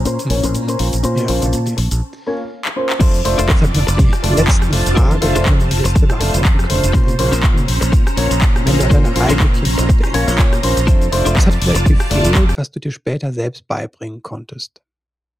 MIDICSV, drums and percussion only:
0, 0, Header, 1, 2, 480
1, 0, Start_track
1, 0, Key_signature, -1, "major"
1, 0, Tempo, 491803
1, 1015, Time_signature, 4, 2, 24, 8
1, 12250, End_track
2, 0, Start_track
2, 0, Title_t, "Drums"
2, 53, Note_on_c, 9, 42, 46
2, 55, Note_on_c, 9, 82, 48
2, 150, Note_off_c, 9, 42, 0
2, 153, Note_off_c, 9, 82, 0
2, 187, Note_on_c, 9, 42, 23
2, 190, Note_on_c, 9, 82, 29
2, 285, Note_off_c, 9, 42, 0
2, 287, Note_off_c, 9, 82, 0
2, 293, Note_on_c, 9, 46, 101
2, 390, Note_off_c, 9, 46, 0
2, 425, Note_on_c, 9, 42, 48
2, 427, Note_on_c, 9, 82, 59
2, 523, Note_off_c, 9, 42, 0
2, 525, Note_off_c, 9, 82, 0
2, 533, Note_on_c, 9, 42, 48
2, 535, Note_on_c, 9, 82, 51
2, 630, Note_off_c, 9, 42, 0
2, 632, Note_off_c, 9, 82, 0
2, 668, Note_on_c, 9, 42, 24
2, 670, Note_on_c, 9, 82, 30
2, 766, Note_off_c, 9, 42, 0
2, 768, Note_off_c, 9, 82, 0
2, 774, Note_on_c, 9, 46, 105
2, 871, Note_off_c, 9, 46, 0
2, 907, Note_on_c, 9, 42, 47
2, 909, Note_on_c, 9, 82, 61
2, 1004, Note_off_c, 9, 42, 0
2, 1007, Note_off_c, 9, 82, 0
2, 1012, Note_on_c, 9, 42, 47
2, 1014, Note_on_c, 9, 82, 49
2, 1109, Note_off_c, 9, 42, 0
2, 1111, Note_off_c, 9, 82, 0
2, 1147, Note_on_c, 9, 42, 24
2, 1149, Note_on_c, 9, 82, 30
2, 1244, Note_off_c, 9, 42, 0
2, 1247, Note_off_c, 9, 82, 0
2, 1252, Note_on_c, 9, 46, 103
2, 1349, Note_off_c, 9, 46, 0
2, 1387, Note_on_c, 9, 42, 47
2, 1390, Note_on_c, 9, 82, 60
2, 1485, Note_off_c, 9, 42, 0
2, 1487, Note_off_c, 9, 82, 0
2, 1493, Note_on_c, 9, 42, 46
2, 1495, Note_on_c, 9, 82, 51
2, 1590, Note_off_c, 9, 42, 0
2, 1592, Note_off_c, 9, 82, 0
2, 1626, Note_on_c, 9, 42, 23
2, 1628, Note_on_c, 9, 82, 29
2, 1723, Note_off_c, 9, 42, 0
2, 1726, Note_off_c, 9, 82, 0
2, 1735, Note_on_c, 9, 46, 102
2, 1833, Note_off_c, 9, 46, 0
2, 1868, Note_on_c, 9, 42, 47
2, 1870, Note_on_c, 9, 82, 60
2, 1965, Note_off_c, 9, 42, 0
2, 1967, Note_off_c, 9, 82, 0
2, 2587, Note_on_c, 9, 39, 70
2, 2685, Note_off_c, 9, 39, 0
2, 2826, Note_on_c, 9, 39, 89
2, 2924, Note_off_c, 9, 39, 0
2, 2934, Note_on_c, 9, 36, 119
2, 2934, Note_on_c, 9, 42, 55
2, 2934, Note_on_c, 9, 49, 102
2, 2936, Note_on_c, 9, 82, 55
2, 3032, Note_off_c, 9, 36, 0
2, 3032, Note_off_c, 9, 42, 0
2, 3032, Note_off_c, 9, 49, 0
2, 3034, Note_off_c, 9, 82, 0
2, 3066, Note_on_c, 9, 42, 27
2, 3068, Note_on_c, 9, 82, 34
2, 3164, Note_off_c, 9, 42, 0
2, 3166, Note_off_c, 9, 82, 0
2, 3174, Note_on_c, 9, 46, 107
2, 3272, Note_off_c, 9, 46, 0
2, 3307, Note_on_c, 9, 42, 55
2, 3309, Note_on_c, 9, 82, 69
2, 3404, Note_off_c, 9, 42, 0
2, 3406, Note_off_c, 9, 82, 0
2, 3410, Note_on_c, 9, 39, 124
2, 3414, Note_on_c, 9, 36, 121
2, 3415, Note_on_c, 9, 42, 55
2, 3417, Note_on_c, 9, 82, 58
2, 3508, Note_off_c, 9, 39, 0
2, 3511, Note_off_c, 9, 36, 0
2, 3512, Note_off_c, 9, 42, 0
2, 3515, Note_off_c, 9, 82, 0
2, 3550, Note_on_c, 9, 42, 26
2, 3552, Note_on_c, 9, 82, 34
2, 3648, Note_off_c, 9, 42, 0
2, 3650, Note_off_c, 9, 82, 0
2, 3655, Note_on_c, 9, 46, 105
2, 3753, Note_off_c, 9, 46, 0
2, 3790, Note_on_c, 9, 42, 57
2, 3792, Note_on_c, 9, 82, 69
2, 3887, Note_off_c, 9, 42, 0
2, 3889, Note_off_c, 9, 82, 0
2, 3893, Note_on_c, 9, 36, 117
2, 3896, Note_on_c, 9, 42, 55
2, 3898, Note_on_c, 9, 82, 54
2, 3991, Note_off_c, 9, 36, 0
2, 3994, Note_off_c, 9, 42, 0
2, 3996, Note_off_c, 9, 82, 0
2, 4029, Note_on_c, 9, 37, 63
2, 4029, Note_on_c, 9, 42, 27
2, 4031, Note_on_c, 9, 82, 34
2, 4126, Note_off_c, 9, 37, 0
2, 4126, Note_off_c, 9, 42, 0
2, 4128, Note_off_c, 9, 82, 0
2, 4135, Note_on_c, 9, 46, 109
2, 4233, Note_off_c, 9, 46, 0
2, 4268, Note_on_c, 9, 42, 55
2, 4270, Note_on_c, 9, 82, 66
2, 4365, Note_off_c, 9, 42, 0
2, 4368, Note_off_c, 9, 82, 0
2, 4369, Note_on_c, 9, 39, 127
2, 4373, Note_on_c, 9, 36, 123
2, 4374, Note_on_c, 9, 42, 57
2, 4376, Note_on_c, 9, 82, 59
2, 4467, Note_off_c, 9, 39, 0
2, 4471, Note_off_c, 9, 36, 0
2, 4472, Note_off_c, 9, 42, 0
2, 4474, Note_off_c, 9, 82, 0
2, 4507, Note_on_c, 9, 37, 62
2, 4507, Note_on_c, 9, 42, 28
2, 4510, Note_on_c, 9, 82, 33
2, 4605, Note_off_c, 9, 37, 0
2, 4605, Note_off_c, 9, 42, 0
2, 4607, Note_off_c, 9, 82, 0
2, 4613, Note_on_c, 9, 46, 107
2, 4711, Note_off_c, 9, 46, 0
2, 4747, Note_on_c, 9, 42, 57
2, 4749, Note_on_c, 9, 82, 68
2, 4845, Note_off_c, 9, 42, 0
2, 4847, Note_off_c, 9, 82, 0
2, 4853, Note_on_c, 9, 42, 54
2, 4854, Note_on_c, 9, 36, 127
2, 4855, Note_on_c, 9, 82, 53
2, 4951, Note_off_c, 9, 36, 0
2, 4951, Note_off_c, 9, 42, 0
2, 4953, Note_off_c, 9, 82, 0
2, 4986, Note_on_c, 9, 42, 27
2, 4989, Note_on_c, 9, 82, 34
2, 5084, Note_off_c, 9, 42, 0
2, 5086, Note_off_c, 9, 82, 0
2, 5093, Note_on_c, 9, 46, 112
2, 5191, Note_off_c, 9, 46, 0
2, 5228, Note_on_c, 9, 42, 53
2, 5230, Note_on_c, 9, 82, 64
2, 5325, Note_off_c, 9, 42, 0
2, 5327, Note_off_c, 9, 82, 0
2, 5328, Note_on_c, 9, 39, 125
2, 5333, Note_on_c, 9, 42, 55
2, 5334, Note_on_c, 9, 36, 127
2, 5335, Note_on_c, 9, 82, 53
2, 5426, Note_off_c, 9, 39, 0
2, 5430, Note_off_c, 9, 42, 0
2, 5432, Note_off_c, 9, 36, 0
2, 5433, Note_off_c, 9, 82, 0
2, 5466, Note_on_c, 9, 42, 26
2, 5468, Note_on_c, 9, 82, 33
2, 5564, Note_off_c, 9, 42, 0
2, 5566, Note_off_c, 9, 82, 0
2, 5573, Note_on_c, 9, 46, 113
2, 5671, Note_off_c, 9, 46, 0
2, 5710, Note_on_c, 9, 42, 53
2, 5712, Note_on_c, 9, 82, 68
2, 5807, Note_off_c, 9, 42, 0
2, 5809, Note_off_c, 9, 82, 0
2, 5814, Note_on_c, 9, 36, 121
2, 5815, Note_on_c, 9, 42, 53
2, 5818, Note_on_c, 9, 82, 52
2, 5912, Note_off_c, 9, 36, 0
2, 5913, Note_off_c, 9, 42, 0
2, 5915, Note_off_c, 9, 82, 0
2, 5950, Note_on_c, 9, 37, 63
2, 5950, Note_on_c, 9, 42, 26
2, 5952, Note_on_c, 9, 82, 33
2, 6047, Note_off_c, 9, 37, 0
2, 6047, Note_off_c, 9, 42, 0
2, 6050, Note_off_c, 9, 82, 0
2, 6057, Note_on_c, 9, 46, 109
2, 6155, Note_off_c, 9, 46, 0
2, 6190, Note_on_c, 9, 42, 55
2, 6192, Note_on_c, 9, 82, 65
2, 6288, Note_off_c, 9, 42, 0
2, 6290, Note_off_c, 9, 82, 0
2, 6293, Note_on_c, 9, 39, 127
2, 6295, Note_on_c, 9, 36, 127
2, 6298, Note_on_c, 9, 42, 58
2, 6300, Note_on_c, 9, 82, 56
2, 6391, Note_off_c, 9, 39, 0
2, 6392, Note_off_c, 9, 36, 0
2, 6396, Note_off_c, 9, 42, 0
2, 6398, Note_off_c, 9, 82, 0
2, 6432, Note_on_c, 9, 37, 64
2, 6432, Note_on_c, 9, 42, 26
2, 6434, Note_on_c, 9, 82, 33
2, 6529, Note_off_c, 9, 37, 0
2, 6529, Note_off_c, 9, 42, 0
2, 6531, Note_off_c, 9, 82, 0
2, 6537, Note_on_c, 9, 46, 112
2, 6635, Note_off_c, 9, 46, 0
2, 6673, Note_on_c, 9, 42, 56
2, 6675, Note_on_c, 9, 82, 67
2, 6770, Note_off_c, 9, 42, 0
2, 6772, Note_off_c, 9, 82, 0
2, 6775, Note_on_c, 9, 36, 122
2, 6779, Note_on_c, 9, 42, 52
2, 6781, Note_on_c, 9, 82, 55
2, 6873, Note_off_c, 9, 36, 0
2, 6876, Note_off_c, 9, 42, 0
2, 6879, Note_off_c, 9, 82, 0
2, 6913, Note_on_c, 9, 42, 26
2, 6915, Note_on_c, 9, 82, 31
2, 7010, Note_off_c, 9, 42, 0
2, 7012, Note_off_c, 9, 82, 0
2, 7016, Note_on_c, 9, 46, 113
2, 7114, Note_off_c, 9, 46, 0
2, 7152, Note_on_c, 9, 42, 50
2, 7154, Note_on_c, 9, 82, 65
2, 7250, Note_off_c, 9, 42, 0
2, 7252, Note_off_c, 9, 82, 0
2, 7255, Note_on_c, 9, 39, 123
2, 7256, Note_on_c, 9, 36, 127
2, 7259, Note_on_c, 9, 42, 52
2, 7262, Note_on_c, 9, 82, 53
2, 7352, Note_off_c, 9, 39, 0
2, 7353, Note_off_c, 9, 36, 0
2, 7357, Note_off_c, 9, 42, 0
2, 7359, Note_off_c, 9, 82, 0
2, 7393, Note_on_c, 9, 42, 25
2, 7395, Note_on_c, 9, 82, 33
2, 7490, Note_off_c, 9, 42, 0
2, 7492, Note_off_c, 9, 82, 0
2, 7499, Note_on_c, 9, 46, 110
2, 7597, Note_off_c, 9, 46, 0
2, 7634, Note_on_c, 9, 42, 54
2, 7636, Note_on_c, 9, 82, 66
2, 7731, Note_off_c, 9, 42, 0
2, 7733, Note_off_c, 9, 82, 0
2, 7737, Note_on_c, 9, 36, 123
2, 7741, Note_on_c, 9, 42, 52
2, 7743, Note_on_c, 9, 82, 54
2, 7834, Note_off_c, 9, 36, 0
2, 7839, Note_off_c, 9, 42, 0
2, 7841, Note_off_c, 9, 82, 0
2, 7874, Note_on_c, 9, 37, 65
2, 7874, Note_on_c, 9, 42, 26
2, 7876, Note_on_c, 9, 82, 31
2, 7972, Note_off_c, 9, 37, 0
2, 7972, Note_off_c, 9, 42, 0
2, 7974, Note_off_c, 9, 82, 0
2, 7978, Note_on_c, 9, 46, 115
2, 8076, Note_off_c, 9, 46, 0
2, 8111, Note_on_c, 9, 42, 55
2, 8113, Note_on_c, 9, 82, 66
2, 8209, Note_off_c, 9, 42, 0
2, 8211, Note_off_c, 9, 82, 0
2, 8213, Note_on_c, 9, 39, 127
2, 8216, Note_on_c, 9, 36, 127
2, 8218, Note_on_c, 9, 42, 53
2, 8220, Note_on_c, 9, 82, 57
2, 8311, Note_off_c, 9, 39, 0
2, 8314, Note_off_c, 9, 36, 0
2, 8316, Note_off_c, 9, 42, 0
2, 8318, Note_off_c, 9, 82, 0
2, 8354, Note_on_c, 9, 37, 67
2, 8354, Note_on_c, 9, 42, 25
2, 8356, Note_on_c, 9, 82, 32
2, 8451, Note_off_c, 9, 37, 0
2, 8451, Note_off_c, 9, 42, 0
2, 8453, Note_off_c, 9, 82, 0
2, 8460, Note_on_c, 9, 46, 113
2, 8557, Note_off_c, 9, 46, 0
2, 8594, Note_on_c, 9, 42, 52
2, 8596, Note_on_c, 9, 82, 64
2, 8691, Note_off_c, 9, 42, 0
2, 8693, Note_off_c, 9, 82, 0
2, 8696, Note_on_c, 9, 36, 127
2, 8700, Note_on_c, 9, 42, 51
2, 8702, Note_on_c, 9, 82, 54
2, 8794, Note_off_c, 9, 36, 0
2, 8797, Note_off_c, 9, 42, 0
2, 8800, Note_off_c, 9, 82, 0
2, 8833, Note_on_c, 9, 42, 25
2, 8835, Note_on_c, 9, 82, 32
2, 8931, Note_off_c, 9, 42, 0
2, 8933, Note_off_c, 9, 82, 0
2, 8937, Note_on_c, 9, 46, 108
2, 9035, Note_off_c, 9, 46, 0
2, 9071, Note_on_c, 9, 42, 49
2, 9074, Note_on_c, 9, 82, 65
2, 9169, Note_off_c, 9, 42, 0
2, 9171, Note_off_c, 9, 82, 0
2, 9174, Note_on_c, 9, 39, 116
2, 9177, Note_on_c, 9, 36, 127
2, 9179, Note_on_c, 9, 42, 50
2, 9181, Note_on_c, 9, 82, 53
2, 9272, Note_off_c, 9, 39, 0
2, 9274, Note_off_c, 9, 36, 0
2, 9277, Note_off_c, 9, 42, 0
2, 9279, Note_off_c, 9, 82, 0
2, 9313, Note_on_c, 9, 42, 25
2, 9315, Note_on_c, 9, 82, 32
2, 9410, Note_off_c, 9, 42, 0
2, 9412, Note_off_c, 9, 82, 0
2, 9420, Note_on_c, 9, 46, 110
2, 9517, Note_off_c, 9, 46, 0
2, 9551, Note_on_c, 9, 42, 52
2, 9553, Note_on_c, 9, 82, 66
2, 9649, Note_off_c, 9, 42, 0
2, 9651, Note_off_c, 9, 82, 0
2, 9657, Note_on_c, 9, 36, 121
2, 9659, Note_on_c, 9, 42, 49
2, 9661, Note_on_c, 9, 82, 55
2, 9754, Note_off_c, 9, 36, 0
2, 9757, Note_off_c, 9, 42, 0
2, 9759, Note_off_c, 9, 82, 0
2, 9794, Note_on_c, 9, 37, 66
2, 9794, Note_on_c, 9, 42, 25
2, 9796, Note_on_c, 9, 82, 33
2, 9891, Note_off_c, 9, 37, 0
2, 9891, Note_off_c, 9, 42, 0
2, 9893, Note_off_c, 9, 82, 0
2, 9899, Note_on_c, 9, 46, 110
2, 9996, Note_off_c, 9, 46, 0
2, 10034, Note_on_c, 9, 42, 51
2, 10037, Note_on_c, 9, 82, 67
2, 10132, Note_off_c, 9, 42, 0
2, 10134, Note_off_c, 9, 82, 0
2, 10136, Note_on_c, 9, 39, 120
2, 10137, Note_on_c, 9, 36, 123
2, 10141, Note_on_c, 9, 42, 52
2, 10143, Note_on_c, 9, 82, 56
2, 10234, Note_off_c, 9, 36, 0
2, 10234, Note_off_c, 9, 39, 0
2, 10238, Note_off_c, 9, 42, 0
2, 10241, Note_off_c, 9, 82, 0
2, 10274, Note_on_c, 9, 37, 69
2, 10274, Note_on_c, 9, 42, 26
2, 10276, Note_on_c, 9, 82, 33
2, 10371, Note_off_c, 9, 37, 0
2, 10371, Note_off_c, 9, 42, 0
2, 10373, Note_off_c, 9, 82, 0
2, 10379, Note_on_c, 9, 46, 117
2, 10476, Note_off_c, 9, 46, 0
2, 10513, Note_on_c, 9, 42, 51
2, 10515, Note_on_c, 9, 82, 65
2, 10610, Note_off_c, 9, 42, 0
2, 10612, Note_off_c, 9, 82, 0
2, 10616, Note_on_c, 9, 36, 121
2, 10619, Note_on_c, 9, 42, 51
2, 10621, Note_on_c, 9, 82, 56
2, 10714, Note_off_c, 9, 36, 0
2, 10716, Note_off_c, 9, 42, 0
2, 10718, Note_off_c, 9, 82, 0
2, 10751, Note_on_c, 9, 42, 25
2, 10753, Note_on_c, 9, 82, 33
2, 10848, Note_off_c, 9, 42, 0
2, 10850, Note_off_c, 9, 82, 0
2, 10858, Note_on_c, 9, 46, 107
2, 10955, Note_off_c, 9, 46, 0
2, 10991, Note_on_c, 9, 42, 52
2, 10993, Note_on_c, 9, 82, 70
2, 11089, Note_off_c, 9, 42, 0
2, 11091, Note_off_c, 9, 82, 0
2, 11093, Note_on_c, 9, 39, 111
2, 11096, Note_on_c, 9, 36, 121
2, 11097, Note_on_c, 9, 42, 52
2, 11100, Note_on_c, 9, 82, 58
2, 11190, Note_off_c, 9, 39, 0
2, 11194, Note_off_c, 9, 36, 0
2, 11195, Note_off_c, 9, 42, 0
2, 11197, Note_off_c, 9, 82, 0
2, 11231, Note_on_c, 9, 42, 24
2, 11233, Note_on_c, 9, 82, 32
2, 11329, Note_off_c, 9, 42, 0
2, 11331, Note_off_c, 9, 82, 0
2, 11337, Note_on_c, 9, 46, 104
2, 11435, Note_off_c, 9, 46, 0
2, 11471, Note_on_c, 9, 42, 52
2, 11473, Note_on_c, 9, 82, 70
2, 11568, Note_off_c, 9, 42, 0
2, 11570, Note_off_c, 9, 82, 0
2, 11576, Note_on_c, 9, 36, 120
2, 11578, Note_on_c, 9, 42, 50
2, 11580, Note_on_c, 9, 82, 57
2, 11673, Note_off_c, 9, 36, 0
2, 11676, Note_off_c, 9, 42, 0
2, 11678, Note_off_c, 9, 82, 0
2, 11713, Note_on_c, 9, 37, 68
2, 11713, Note_on_c, 9, 42, 25
2, 11715, Note_on_c, 9, 82, 35
2, 11810, Note_off_c, 9, 37, 0
2, 11810, Note_off_c, 9, 42, 0
2, 11812, Note_off_c, 9, 82, 0
2, 11818, Note_on_c, 9, 46, 106
2, 11916, Note_off_c, 9, 46, 0
2, 11951, Note_on_c, 9, 42, 54
2, 11953, Note_on_c, 9, 82, 70
2, 12049, Note_off_c, 9, 42, 0
2, 12051, Note_off_c, 9, 82, 0
2, 12052, Note_on_c, 9, 39, 118
2, 12055, Note_on_c, 9, 36, 124
2, 12057, Note_on_c, 9, 42, 54
2, 12059, Note_on_c, 9, 82, 59
2, 12150, Note_off_c, 9, 39, 0
2, 12152, Note_off_c, 9, 36, 0
2, 12155, Note_off_c, 9, 42, 0
2, 12157, Note_off_c, 9, 82, 0
2, 12191, Note_on_c, 9, 37, 69
2, 12191, Note_on_c, 9, 42, 26
2, 12193, Note_on_c, 9, 82, 33
2, 12250, Note_off_c, 9, 37, 0
2, 12250, Note_off_c, 9, 42, 0
2, 12250, Note_off_c, 9, 82, 0
2, 12250, End_track
0, 0, End_of_file